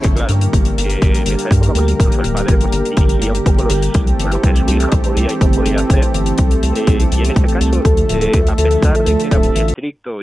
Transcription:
0.03 analog synth bass G1, analog synth pad D3 G3 A#3 G4 A#4, analog polysynth A#3 D4 G4 A#4, kick, closed hi-hat
0.16 closed hi-hat
0.29 analog synth bass G2, closed hi-hat
0.41 closed hi-hat
0.53 analog synth bass G1, kick, closed hi-hat
0.65 closed hi-hat
0.78 analog synth bass G1, closed hi-hat
0.90 closed hi-hat
1.02 analog synth bass G1, kick, closed hi-hat
1.15 closed hi-hat
1.26 analog synth bass G1, closed hi-hat
1.39 closed hi-hat
1.51 analog synth bass G2, kick, closed hi-hat
1.63 closed hi-hat
1.75 analog synth bass D2, closed hi-hat
1.88 closed hi-hat
2.00 analog synth bass D1, kick, closed hi-hat
2.12 closed hi-hat
2.24 analog synth bass D1, closed hi-hat
2.37 closed hi-hat
2.48 analog synth bass G1, kick, closed hi-hat
2.61 closed hi-hat
2.72 analog synth bass G1, closed hi-hat
2.85 closed hi-hat
2.97 analog synth bass G1, kick, closed hi-hat
3.09 closed hi-hat
3.22 analog synth bass G1, closed hi-hat
3.35 closed hi-hat
3.46 analog synth bass G1, kick, closed hi-hat
3.58 closed hi-hat
3.70 analog synth bass G1, closed hi-hat
3.82 closed hi-hat
3.94 analog synth bass C2, analog synth pad E3 A3 C4 A4, analog polysynth C4 E4 G4 A4, kick, closed hi-hat
4.07 closed hi-hat
4.19 analog synth bass G1, closed hi-hat
4.32 closed hi-hat
4.44 analog synth bass C2, kick, closed hi-hat
4.56 closed hi-hat
4.68 analog synth bass C2, closed hi-hat
4.80 closed hi-hat
4.92 analog synth bass C2, kick, closed hi-hat
5.04 closed hi-hat
5.17 analog synth bass C2, closed hi-hat
5.29 closed hi-hat
5.41 analog synth bass G1, kick, closed hi-hat
5.53 closed hi-hat
5.65 analog synth bass G1, closed hi-hat
5.78 closed hi-hat
5.90 analog synth bass G1, kick, closed hi-hat
6.02 closed hi-hat
6.14 analog synth bass G1, closed hi-hat
6.26 closed hi-hat
6.38 analog synth bass C2, kick, closed hi-hat
6.51 closed hi-hat
6.63 analog synth bass C2, closed hi-hat
6.76 closed hi-hat
6.87 analog synth bass C2, kick, closed hi-hat
7.00 closed hi-hat
7.12 analog synth bass C2, closed hi-hat
7.24 closed hi-hat
7.36 analog synth bass C2, kick, closed hi-hat
7.48 closed hi-hat
7.61 analog synth bass C2, closed hi-hat
7.73 closed hi-hat
7.85 analog synth bass D2, analog synth pad D3 F3 E5, analog polysynth D4 E4 F4 A4, soft synth lead A4, kick, closed hi-hat
7.97 closed hi-hat
8.09 analog synth bass D1, closed hi-hat
8.21 soft synth lead A4, closed hi-hat
8.33 analog synth bass D2, kick, closed hi-hat
8.47 closed hi-hat
8.58 analog synth bass D2, soft synth lead A4, closed hi-hat
8.71 closed hi-hat
8.82 analog synth bass D2, kick, closed hi-hat
8.95 soft synth lead A4, closed hi-hat
9.06 analog synth bass D2, closed hi-hat
9.20 closed hi-hat
9.31 analog synth bass D1, soft synth lead A4, kick, closed hi-hat
9.43 closed hi-hat
9.56 analog synth bass A1, closed hi-hat
9.68 closed hi-hat

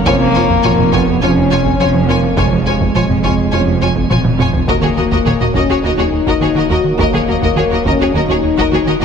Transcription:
0.06 sub bass F1, double bass section F1, cello section F2, analog synth bass F2, trombone section F3 C#4, french horn section A#3, viola section F4, violin section C#5 G#5, taiko
0.21 analog synth bass F3
0.35 analog synth bass F2, viola section F4, violin section C#5 G#5
0.50 analog synth bass F2, taiko
0.63 double bass section F1, cello section F2, analog synth bass F3, viola section F4, violin section C#5 G#5, taiko mid
0.78 analog synth bass F2, taiko mid
0.92 analog synth bass F2, french horn section B3, viola section F4, violin section C#5 G#5, taiko
1.08 analog synth bass F2
1.22 double bass section F1, cello section F2, analog synth bass F2, trombone section F3 C#4, french horn section C#4, viola section F4, violin section C#5 G#5
1.37 analog synth bass F2
1.51 analog synth bass F2, viola section F4, violin section C#5 G#5
1.65 analog synth bass F2, taiko
1.80 double bass section F1, cello section F2, analog synth bass F3, viola section F4, violin section C#5 G#5
1.94 analog synth bass F3
2.08 analog synth bass F2, french horn section A#3, viola section F4, violin section C#5 G#5
2.23 analog synth bass F3
2.37 double bass section F1, analog synth bass F2, cello section F2, trombone section F3 C#4, french horn section G#3, viola section F4, violin section C#5 G#5, taiko
2.52 analog synth bass F3
2.66 analog synth bass F2, viola section F4, violin section C#5 G#5
2.81 analog synth bass F2, taiko
2.95 double bass section F1, cello section F2, analog synth bass F3, viola section F4, violin section C#5 G#5, taiko mid
3.09 analog synth bass F2, taiko mid
3.23 analog synth bass F2, viola section F4, violin section C#5 G#5, taiko
3.38 analog synth bass F2
3.52 double bass section F1, analog synth bass F2, cello section F2, trombone section F3 C#4, viola section F4, violin section C#5 G#5
3.66 analog synth bass F2
3.81 analog synth bass F2, viola section F4, violin section C#5 G#5
3.96 analog synth bass F2, taiko
4.10 double bass section F1, cello section F2, analog synth bass F3, viola section F4, violin section C#5 G#5, taiko mid
4.24 analog synth bass F3, taiko mid
4.39 analog synth bass F2, viola section F4, violin section C#5 G#5, taiko mid
4.53 analog synth bass F3, taiko low
4.67 sub bass D#1, analog synth bass D#2, double bass section D#2, cello section D#2, trombone section F#3 A#3, french horn section A#3, viola section F#4, violin section A#4 D#5, taiko
4.81 cello section D#2, analog synth bass D#3, viola section F#4, violin section G#4 C#5
4.97 analog synth bass D#2, cello section D#2, double bass section D#2, viola section F#4, violin section A#4 D#5
5.11 analog synth bass D#2, cello section D#2, viola section F#4, violin section A#4 D#5, taiko
5.25 cello section D#2, double bass section D#2, analog synth bass D#3, viola section F#4, violin section G#4 C#5, taiko mid
5.40 cello section D#2, analog synth bass D#2, viola section F#4, violin section A#4 D#5, taiko mid
5.54 cello section D#2, analog synth bass D#2, double bass section D#2, french horn section C#4, viola section F#4, violin section A#4 D#5, taiko
5.69 cello section D#2, analog synth bass D#2, viola section F#4, violin section G#4 C#5
5.83 double bass section D#2, analog synth bass D#2, cello section D#2, french horn section D#4, viola section F#4, violin section A#4 D#5
5.98 analog synth bass D#2, cello section D#2, viola section F#4, violin section G#4 C#5
6.12 analog synth bass D#2
6.26 analog synth bass D#2, cello section D#2, viola section F#4, violin section A#4 D#5, taiko
6.40 double bass section D#2, cello section D#2, analog synth bass D#3, viola section F#4, violin section G#4 C#5
6.55 cello section D#2, analog synth bass D#3, viola section F#4, violin section A#4 D#5
6.69 analog synth bass D#2, cello section D#2, double bass section D#2, viola section F#4, french horn section F#4, violin section A#4 D#5
6.84 analog synth bass D#3
6.98 analog synth bass D#2, cello section D#2, double bass section D#2, french horn section A#3, viola section F#4, violin section A#4 D#5, taiko
7.13 cello section D#2, analog synth bass D#3, viola section F#4, violin section G#4 C#5
7.27 cello section D#2, analog synth bass D#2, double bass section D#2, viola section F#4, violin section A#4 D#5
7.41 cello section D#2, analog synth bass D#2, viola section F#4, violin section A#4 D#5, taiko
7.56 double bass section D#2, cello section D#2, analog synth bass D#3, viola section F#4, violin section G#4 C#5
7.71 analog synth bass D#2, cello section D#2, viola section F#4, violin section A#4 D#5
7.84 analog synth bass D#2, cello section D#2, double bass section D#2, french horn section C#4, viola section F#4, violin section A#4 D#5, taiko
7.99 analog synth bass D#2, cello section D#2, viola section F#4, violin section G#4 C#5
8.14 cello section D#2, analog synth bass D#2, double bass section D#2, french horn section D#4, viola section F#4, violin section A#4 D#5
8.28 analog synth bass D#2, cello section D#2, viola section F#4, violin section G#4 C#5
8.43 analog synth bass D#2
8.57 cello section D#2, analog synth bass D#2, viola section F#4, violin section A#4 D#5, taiko
8.72 cello section D#2, double bass section D#2, analog synth bass D#3, viola section F#4, violin section G#4 C#5
8.86 cello section D#2, analog synth bass D#3, viola section F#4, violin section A#4 D#5
8.99 cello section D#2, double bass section D#2, analog synth bass D#2, french horn section F#4, viola section F#4, violin section A#4 D#5

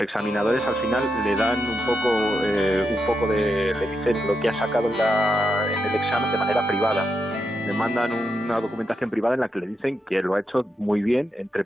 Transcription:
0.19 analog synth pad D2 D3 C4 A4, clean electric guitar D3, violin C5
0.59 clean electric guitar A3
0.99 clean electric guitar A3, violin A5
1.38 clean electric guitar D3, violin F#5
1.78 clean electric guitar A3
2.18 clean electric guitar D3
2.58 clean electric guitar D3, analog synth pad A3, violin D5
2.97 clean electric guitar A3
3.37 clean electric guitar A3
3.75 clean electric guitar D3
4.15 clean electric guitar A3
4.54 clean electric guitar D3
4.94 analog synth pad G2 B3, clean electric guitar G3, violin B5
5.34 clean electric guitar B3
5.73 clean electric guitar B3, violin G5
6.12 clean electric guitar G3
6.52 clean electric guitar B3
6.91 clean electric guitar G3, violin D5
7.30 analog synth pad A2 E3 C4 G4, clean electric guitar A2
7.34 violin E5
7.71 clean electric guitar E3
8.10 clean electric guitar G3
8.49 clean electric guitar E3
8.89 clean electric guitar G3
9.29 clean electric guitar E3

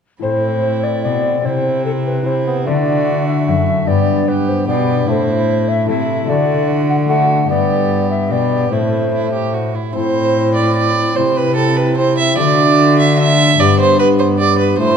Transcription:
0.19 cello A2, bassoon C4, harp E4 A4 C5, violin E4, recorder C5
0.23 harp A2
0.83 recorder D5
1.03 cello B2, harp B2, recorder D5
1.42 cello C3, harp C3 E4 G4 C5, bassoon C4, violin E4
1.46 recorder C5
1.86 recorder A4
2.06 recorder B4
2.23 bassoon C4, harp E4 G4 C5, violin E4, recorder C5
2.47 bassoon B3
2.64 cello D3, bassoon A3, harp D4 F#4 A4, violin F#4, recorder D5
2.68 harp D3
3.28 recorder E5
3.47 cello F#2, harp F#2, recorder E5
3.85 cello G2, bassoon B3, harp D4 G4 B4, violin G4, recorder D5
3.89 harp G2
4.27 bassoon B3, violin G4, recorder B4
4.49 recorder C5
4.64 harp B2 D4 G4 B4, cello B2, bassoon B3, violin G4, recorder D5
5.05 cello A2, harp A2 A3 E4 A4, bassoon A3, violin E4, recorder C5
5.68 recorder E5
5.85 harp C3 A3 E4 A4, cello C3, violin E4
5.89 bassoon A3, recorder E5
6.25 cello D3, harp A3 F#4 A4, recorder D5
6.29 harp D3, bassoon A3, violin F#4
6.90 recorder F#5
7.05 harp A3 F#4 A4
7.10 bassoon A3, violin F#4, recorder F#5
7.46 harp G2 G4 B4, cello G2, violin G4, recorder D5
7.51 bassoon B3
8.10 recorder E5
8.29 cello B2, harp B2 G4 B4, bassoon B3, violin G4, recorder D5
8.69 cello A2, harp A2 C4 E4 A4, bassoon A3, violin E4, recorder C5
9.12 violin E4
9.33 violin G4
9.54 violin F#4
9.75 violin E4
9.93 cello A2, harp A2 C4 E4 A4, bassoon C4, recorder E4, violin C5
10.55 violin D5
10.76 violin D5
11.13 cello C3, harp C3 C4 E4 G4, bassoon C4, recorder E4, violin C5
11.36 violin B4
11.56 violin A4
11.76 violin B4
11.97 bassoon C4, recorder E4, violin C5
12.18 violin E5
12.36 cello D3, harp D3 A3 D4 F#4, bassoon A3, recorder G4, violin D5
12.42 recorder F#4
12.99 violin E5
13.19 violin E5
13.57 cello G2, harp G2 B3 D4 G4, bassoon B3, recorder G4, violin D5
13.80 violin C5
13.99 bassoon B3, recorder G4, violin B4
14.19 violin C5
14.38 bassoon B3, recorder G4, violin D5
14.59 violin B4
14.77 cello A2, harp A2 A3 E4, bassoon A3, recorder E4, violin C5

